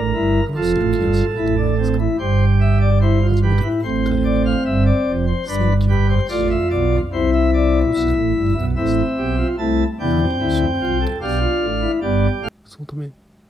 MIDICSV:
0, 0, Header, 1, 2, 480
1, 0, Start_track
1, 0, Tempo, 820793
1, 1281, Time_signature, 4, 2, 24, 8
1, 5609, Tempo, 810811
1, 7323, End_track
2, 0, Start_track
2, 0, Title_t, "Pipe organ"
2, 0, Program_c, 0, 19
2, 0, Note_on_c, 0, 33, 71
2, 0, Note_on_c, 0, 45, 77
2, 0, Note_on_c, 0, 70, 78
2, 72, Note_off_c, 0, 33, 0
2, 72, Note_off_c, 0, 45, 0
2, 86, Note_on_c, 0, 31, 78
2, 86, Note_on_c, 0, 64, 72
2, 87, Note_on_c, 0, 43, 80
2, 234, Note_off_c, 0, 31, 0
2, 234, Note_off_c, 0, 64, 0
2, 235, Note_off_c, 0, 43, 0
2, 259, Note_off_c, 0, 70, 0
2, 326, Note_on_c, 0, 69, 72
2, 327, Note_on_c, 0, 29, 73
2, 327, Note_on_c, 0, 41, 83
2, 327, Note_on_c, 0, 65, 71
2, 428, Note_off_c, 0, 41, 0
2, 429, Note_off_c, 0, 29, 0
2, 445, Note_on_c, 0, 33, 96
2, 445, Note_on_c, 0, 45, 94
2, 547, Note_off_c, 0, 33, 0
2, 547, Note_off_c, 0, 45, 0
2, 564, Note_on_c, 0, 43, 83
2, 565, Note_on_c, 0, 31, 81
2, 712, Note_off_c, 0, 31, 0
2, 712, Note_off_c, 0, 43, 0
2, 736, Note_off_c, 0, 65, 0
2, 801, Note_on_c, 0, 64, 72
2, 802, Note_on_c, 0, 33, 82
2, 803, Note_on_c, 0, 45, 84
2, 904, Note_off_c, 0, 64, 0
2, 917, Note_on_c, 0, 62, 76
2, 1022, Note_off_c, 0, 62, 0
2, 1041, Note_on_c, 0, 60, 78
2, 1144, Note_off_c, 0, 60, 0
2, 1148, Note_off_c, 0, 69, 0
2, 1163, Note_on_c, 0, 64, 72
2, 1215, Note_off_c, 0, 33, 0
2, 1215, Note_off_c, 0, 45, 0
2, 1266, Note_off_c, 0, 64, 0
2, 1281, Note_on_c, 0, 43, 74
2, 1281, Note_on_c, 0, 72, 97
2, 1282, Note_on_c, 0, 67, 83
2, 1283, Note_on_c, 0, 31, 75
2, 1430, Note_off_c, 0, 72, 0
2, 1526, Note_on_c, 0, 76, 96
2, 1627, Note_off_c, 0, 76, 0
2, 1645, Note_on_c, 0, 74, 84
2, 1694, Note_off_c, 0, 67, 0
2, 1746, Note_off_c, 0, 74, 0
2, 1761, Note_on_c, 0, 64, 83
2, 1762, Note_on_c, 0, 72, 99
2, 1863, Note_off_c, 0, 64, 0
2, 1882, Note_on_c, 0, 65, 62
2, 1910, Note_off_c, 0, 72, 0
2, 1984, Note_off_c, 0, 65, 0
2, 2002, Note_on_c, 0, 71, 76
2, 2003, Note_on_c, 0, 67, 67
2, 2105, Note_off_c, 0, 43, 0
2, 2105, Note_off_c, 0, 67, 0
2, 2106, Note_off_c, 0, 31, 0
2, 2123, Note_on_c, 0, 64, 74
2, 2150, Note_off_c, 0, 71, 0
2, 2225, Note_off_c, 0, 64, 0
2, 2242, Note_on_c, 0, 45, 72
2, 2242, Note_on_c, 0, 72, 80
2, 2244, Note_on_c, 0, 33, 70
2, 2245, Note_on_c, 0, 60, 76
2, 2391, Note_off_c, 0, 72, 0
2, 2484, Note_on_c, 0, 74, 88
2, 2587, Note_off_c, 0, 74, 0
2, 2604, Note_on_c, 0, 77, 89
2, 2658, Note_off_c, 0, 45, 0
2, 2659, Note_off_c, 0, 33, 0
2, 2708, Note_off_c, 0, 77, 0
2, 2723, Note_on_c, 0, 31, 69
2, 2724, Note_on_c, 0, 43, 71
2, 2724, Note_on_c, 0, 76, 82
2, 2828, Note_off_c, 0, 76, 0
2, 2843, Note_on_c, 0, 74, 98
2, 2873, Note_off_c, 0, 31, 0
2, 2873, Note_off_c, 0, 43, 0
2, 2968, Note_on_c, 0, 29, 75
2, 2968, Note_on_c, 0, 41, 70
2, 2993, Note_off_c, 0, 74, 0
2, 3072, Note_off_c, 0, 60, 0
2, 3083, Note_on_c, 0, 72, 82
2, 3115, Note_off_c, 0, 29, 0
2, 3115, Note_off_c, 0, 41, 0
2, 3186, Note_off_c, 0, 72, 0
2, 3203, Note_on_c, 0, 31, 72
2, 3204, Note_on_c, 0, 62, 73
2, 3205, Note_on_c, 0, 43, 83
2, 3205, Note_on_c, 0, 71, 86
2, 3352, Note_off_c, 0, 62, 0
2, 3353, Note_off_c, 0, 71, 0
2, 3442, Note_on_c, 0, 67, 82
2, 3445, Note_on_c, 0, 71, 93
2, 3547, Note_off_c, 0, 71, 0
2, 3563, Note_on_c, 0, 72, 89
2, 3591, Note_off_c, 0, 67, 0
2, 3615, Note_off_c, 0, 31, 0
2, 3616, Note_off_c, 0, 43, 0
2, 3666, Note_off_c, 0, 72, 0
2, 3683, Note_on_c, 0, 33, 76
2, 3683, Note_on_c, 0, 74, 89
2, 3685, Note_on_c, 0, 45, 81
2, 3685, Note_on_c, 0, 65, 79
2, 3786, Note_off_c, 0, 74, 0
2, 3804, Note_on_c, 0, 76, 80
2, 3832, Note_off_c, 0, 33, 0
2, 3833, Note_off_c, 0, 45, 0
2, 3907, Note_off_c, 0, 76, 0
2, 3923, Note_on_c, 0, 47, 67
2, 3923, Note_on_c, 0, 74, 79
2, 3925, Note_on_c, 0, 35, 70
2, 4072, Note_off_c, 0, 47, 0
2, 4072, Note_off_c, 0, 74, 0
2, 4074, Note_off_c, 0, 35, 0
2, 4098, Note_off_c, 0, 65, 0
2, 4167, Note_on_c, 0, 36, 70
2, 4167, Note_on_c, 0, 48, 69
2, 4167, Note_on_c, 0, 64, 73
2, 4169, Note_on_c, 0, 72, 76
2, 4270, Note_off_c, 0, 72, 0
2, 4286, Note_on_c, 0, 76, 95
2, 4389, Note_off_c, 0, 76, 0
2, 4409, Note_on_c, 0, 74, 88
2, 4557, Note_off_c, 0, 74, 0
2, 4580, Note_off_c, 0, 36, 0
2, 4580, Note_off_c, 0, 48, 0
2, 4645, Note_on_c, 0, 35, 73
2, 4645, Note_on_c, 0, 47, 71
2, 4645, Note_on_c, 0, 76, 89
2, 4748, Note_off_c, 0, 47, 0
2, 4749, Note_off_c, 0, 35, 0
2, 4767, Note_on_c, 0, 45, 77
2, 4768, Note_on_c, 0, 33, 76
2, 4870, Note_off_c, 0, 45, 0
2, 4871, Note_off_c, 0, 33, 0
2, 4889, Note_on_c, 0, 43, 70
2, 4891, Note_on_c, 0, 31, 76
2, 4991, Note_off_c, 0, 43, 0
2, 4992, Note_off_c, 0, 31, 0
2, 4994, Note_off_c, 0, 64, 0
2, 5005, Note_on_c, 0, 35, 63
2, 5006, Note_on_c, 0, 47, 68
2, 5060, Note_off_c, 0, 76, 0
2, 5109, Note_off_c, 0, 35, 0
2, 5110, Note_off_c, 0, 47, 0
2, 5124, Note_on_c, 0, 76, 62
2, 5125, Note_on_c, 0, 64, 70
2, 5126, Note_on_c, 0, 33, 60
2, 5126, Note_on_c, 0, 60, 60
2, 5127, Note_on_c, 0, 45, 62
2, 5275, Note_off_c, 0, 33, 0
2, 5275, Note_off_c, 0, 64, 0
2, 5276, Note_off_c, 0, 45, 0
2, 5366, Note_on_c, 0, 35, 61
2, 5366, Note_on_c, 0, 47, 62
2, 5367, Note_on_c, 0, 67, 66
2, 5471, Note_off_c, 0, 67, 0
2, 5482, Note_on_c, 0, 65, 56
2, 5515, Note_off_c, 0, 47, 0
2, 5516, Note_off_c, 0, 35, 0
2, 5539, Note_off_c, 0, 76, 0
2, 5540, Note_off_c, 0, 60, 0
2, 5588, Note_off_c, 0, 65, 0
2, 5604, Note_on_c, 0, 36, 64
2, 5604, Note_on_c, 0, 48, 61
2, 5604, Note_on_c, 0, 81, 69
2, 5605, Note_on_c, 0, 57, 60
2, 5605, Note_on_c, 0, 64, 68
2, 5755, Note_off_c, 0, 36, 0
2, 5755, Note_off_c, 0, 48, 0
2, 5755, Note_off_c, 0, 81, 0
2, 5756, Note_off_c, 0, 57, 0
2, 5756, Note_off_c, 0, 64, 0
2, 5847, Note_on_c, 0, 52, 54
2, 5847, Note_on_c, 0, 62, 61
2, 5848, Note_on_c, 0, 40, 61
2, 5848, Note_on_c, 0, 79, 57
2, 5849, Note_on_c, 0, 59, 56
2, 5953, Note_off_c, 0, 59, 0
2, 5969, Note_on_c, 0, 60, 56
2, 5997, Note_off_c, 0, 52, 0
2, 5997, Note_off_c, 0, 62, 0
2, 5998, Note_off_c, 0, 40, 0
2, 6087, Note_on_c, 0, 50, 57
2, 6087, Note_on_c, 0, 64, 63
2, 6088, Note_on_c, 0, 38, 59
2, 6237, Note_off_c, 0, 50, 0
2, 6237, Note_off_c, 0, 64, 0
2, 6238, Note_off_c, 0, 38, 0
2, 6328, Note_on_c, 0, 48, 62
2, 6329, Note_on_c, 0, 36, 59
2, 6329, Note_on_c, 0, 65, 69
2, 6432, Note_off_c, 0, 65, 0
2, 6448, Note_on_c, 0, 69, 68
2, 6468, Note_off_c, 0, 79, 0
2, 6477, Note_off_c, 0, 36, 0
2, 6477, Note_off_c, 0, 48, 0
2, 6485, Note_off_c, 0, 60, 0
2, 6551, Note_off_c, 0, 69, 0
2, 6568, Note_on_c, 0, 35, 62
2, 6568, Note_on_c, 0, 47, 60
2, 6568, Note_on_c, 0, 67, 69
2, 6568, Note_on_c, 0, 77, 64
2, 6569, Note_on_c, 0, 62, 67
2, 6671, Note_off_c, 0, 67, 0
2, 6685, Note_on_c, 0, 65, 80
2, 6717, Note_off_c, 0, 35, 0
2, 6717, Note_off_c, 0, 47, 0
2, 6807, Note_on_c, 0, 45, 62
2, 6808, Note_on_c, 0, 33, 64
2, 6834, Note_off_c, 0, 65, 0
2, 6926, Note_on_c, 0, 64, 67
2, 6956, Note_off_c, 0, 45, 0
2, 6957, Note_off_c, 0, 33, 0
2, 6981, Note_off_c, 0, 62, 0
2, 6981, Note_off_c, 0, 77, 0
2, 7030, Note_off_c, 0, 64, 0
2, 7046, Note_on_c, 0, 43, 69
2, 7046, Note_on_c, 0, 67, 69
2, 7046, Note_on_c, 0, 74, 77
2, 7047, Note_on_c, 0, 31, 66
2, 7047, Note_on_c, 0, 59, 67
2, 7196, Note_off_c, 0, 31, 0
2, 7196, Note_off_c, 0, 43, 0
2, 7196, Note_off_c, 0, 59, 0
2, 7196, Note_off_c, 0, 74, 0
2, 7287, Note_on_c, 0, 33, 75
2, 7289, Note_on_c, 0, 45, 71
2, 7289, Note_on_c, 0, 57, 68
2, 7290, Note_on_c, 0, 77, 85
2, 7323, Note_off_c, 0, 33, 0
2, 7323, Note_off_c, 0, 45, 0
2, 7323, Note_off_c, 0, 57, 0
2, 7323, Note_off_c, 0, 67, 0
2, 7323, Note_off_c, 0, 77, 0
2, 7323, End_track
0, 0, End_of_file